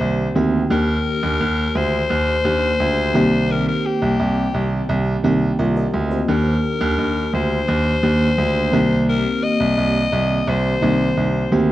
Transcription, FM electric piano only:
0.00 0.14 D#3 medium
0.00 0.14 A#3 medium
0.00 0.14 C4 medium
0.00 0.14 G4 medium
0.35 0.59 D#3 medium
0.35 0.60 A#3 medium
0.35 0.60 C4 medium
0.35 0.60 G4 medium
0.70 1.67 D#3 medium
0.70 1.67 A#3 medium
0.70 1.67 D4 medium
0.70 1.67 G4 medium
2.44 2.93 D#3 medium
2.44 2.93 A#3 medium
2.44 2.93 D4 medium
2.44 2.94 G4 medium
3.14 4.26 D#3 loud
3.14 4.26 A#3 medium
3.14 4.26 C4 medium
3.14 4.27 G4 loud
5.23 5.72 D#3 medium
5.23 5.72 A#3 medium
5.23 5.72 C4 medium
5.23 5.59 G4 medium
5.59 5.76 F4 medium
5.59 5.75 A#4 medium
5.76 6.10 A#4 medium
5.76 6.09 D#5 medium
6.11 6.28 G4 medium
6.11 6.44 C5 medium
6.28 7.25 D#3 medium
6.28 7.25 A#3 medium
6.28 7.25 D4 medium
6.28 7.26 G4 medium
8.02 8.51 D#3 medium
8.02 8.51 A#3 medium
8.02 8.51 D4 medium
8.02 8.52 G4 medium
8.72 9.84 D#3 medium
8.72 9.84 A#3 medium
8.72 9.85 C4 medium
8.72 9.85 G4 loud
10.81 11.30 D#3 medium
10.81 11.30 A#3 medium
10.81 11.30 C4 medium
10.81 11.31 D#4 medium
11.51 11.72 D#3 medium
11.51 11.72 A#3 medium
11.51 11.72 C4 medium
11.51 11.72 G4 loud

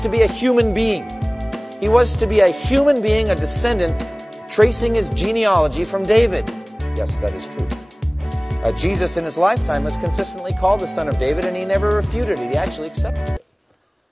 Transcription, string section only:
0.00 0.53 A2 loud
0.00 0.53 A3 medium
0.00 0.54 C4 medium
0.00 0.54 G4 loud
0.77 1.83 A2 loud
0.77 1.82 A3 loud
0.77 1.84 C4 medium
0.77 1.84 G4 loud
1.83 2.05 D3 medium
1.83 2.05 A3 medium
1.83 2.05 E4 medium
1.83 2.06 F#4 loud
2.15 3.01 D3 loud
2.15 3.01 A3 medium
2.15 3.02 E4 medium
2.15 3.02 F#4 loud
3.25 4.53 D3 medium
3.25 4.53 A3 medium
3.25 4.53 E4 medium
3.25 4.53 F#4 loud
4.61 5.48 A2 loud
4.61 5.48 A3 medium
4.61 5.48 C4 medium
4.61 5.49 G4 loud
5.72 6.78 A2 loud
5.72 6.77 A3 medium
5.72 6.79 C4 medium
5.72 6.79 G4 loud
6.78 7.00 D3 loud
6.78 7.00 A3 medium
6.78 7.00 E4 medium
6.78 7.01 F#4 loud
7.09 7.96 D3 loud
7.09 7.96 A3 medium
7.09 7.96 E4 medium
7.09 7.97 F#4 loud
8.20 9.47 D3 medium
8.20 9.48 A3 medium
8.20 9.48 E4 medium
8.20 9.48 F#4 loud
9.56 10.43 A2 loud
9.56 10.43 A3 medium
9.56 10.43 C4 medium
9.56 10.43 G4 loud
10.67 11.73 A2 loud
10.67 11.72 A3 loud
10.67 11.74 C4 medium
10.67 11.74 G4 loud
11.72 11.94 D3 loud
11.72 11.95 A3 medium
11.72 11.95 E4 medium
11.72 11.95 F#4 loud
12.04 12.91 D3 loud
12.04 12.91 A3 medium
12.04 12.91 E4 medium
12.04 12.91 F#4 loud
13.14 13.37 D3 loud
13.14 13.37 A3 medium
13.14 13.37 E4 loud
13.14 13.37 F#4 loud

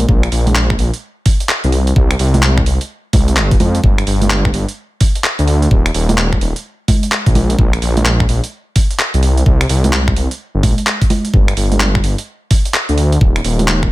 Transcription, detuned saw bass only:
0.09 0.28 A#1 medium
0.32 0.76 A#1 loud
0.79 0.90 A#1 loud
1.64 1.93 C2 medium
1.96 2.16 C2 medium
2.20 2.63 C2 loud
2.66 2.78 C2 loud
3.13 3.38 C2 medium
3.37 3.56 G1 medium
3.60 3.80 F2 medium
3.84 4.03 G1 loud
4.07 4.51 G1 loud
4.54 4.65 G1 loud
5.39 5.68 D2 medium
5.71 5.91 D#1 loud
5.94 6.38 D#1 loud
6.41 6.53 D#1 loud
7.26 7.56 A#1 medium
7.58 7.78 A#1 loud
7.82 8.26 A#1 loud
8.29 8.40 A#1 loud
9.14 9.43 C2 medium
9.46 9.66 C2 loud
9.69 10.13 C2 loud
10.16 10.28 C2 loud
10.55 10.65 G1 medium
10.63 10.75 A#1 medium
11.34 11.53 G1 loud
11.57 12.01 G1 loud
12.04 12.15 G1 loud
12.89 13.18 D2 medium
13.21 13.41 D#1 loud
13.44 13.88 D#1 loud

